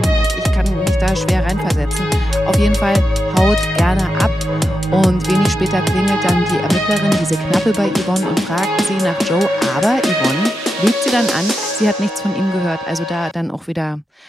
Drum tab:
HH |x---xx--x---x---x---x---x---x---|x---xx--x---x---x---x---x---x---|x---xx--x---x---x---x---x---x---|x---xxx-x---x---x---x---x---x---|
SD |--------------------------------|--------------------------------|--------------------------------|--------------------------------|
BD |o-------o-------o-------o-------|o-------o-------o-------o-------|o-------o-------o-------o-------|o-------o-------o-------o-------|

HH |x---xx--x---o---x---x---x---o---|x---xx--x---o---x---x---x---o---|x---xx--x---o---x---x---x---o---|--------------------------------|
SD |o-------o-------o-------o-------|o-------o-------o-------o-------|o---o---o---o---o---o---o---o---|--------------------------------|
BD |o-------o-------o-------o-------|o-------o-------o-------o-------|o-------o-------o-------o-------|--------------------------------|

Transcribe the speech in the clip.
Ich kann mich da schwer reinversetzen. Auf jeden Fall haut gerne ab und wenig später klingelt dann die Ermittlerin, diese Knappe bei Yvonne und fragt sie nach Joe, aber Yvonne lügt sie dann an, sie hat nichts von ihm gehört. Also da dann auch wieder